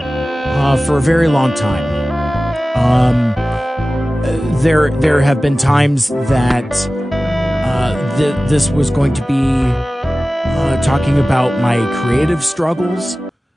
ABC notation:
X:1
M:4/4
L:1/16
Q:"Swing 16ths" 1/4=72
K:Am
V:1 name="Analog polysynth"
[A,CDFc]2 [A,CDFc]8- [A,CDFc] [A,CDFd] z4 | [A,CEGd] z [A,CEGc]8 [A,CEGd] z2 [A,CEGe]2 [A,CEGd] | [G,B,DFB]2 [F,G,B,DB]8- [F,G,B,DB] [G,B,DFd] z4 | [G,B,DEd] z [G,B,DEB]8 [G,B,DEd] z2 [G,B,DEe]2 [G,B,DEd] |]
V:2 name="Tenor saxophone"
C4 z2 D4 F2 E2 D2 | C4 z12 | D2 E4 D4 z2 B,4 | E4 D4 G4 z4 |]
V:3 name="Fingered electric bass" clef=bass
D,, z D,,3 D,, z2 D,,3 A,,, z D,, A,,, z | A,,, z A,,,3 A,,,3 E,, z2 A,, z2 A,,, A,, | G,,, z G,,,3 G,,, z2 G,,,3 D,, z G,,, B,,, z | E,,, z E,,,3 E,,, z4 D,, z4 z |]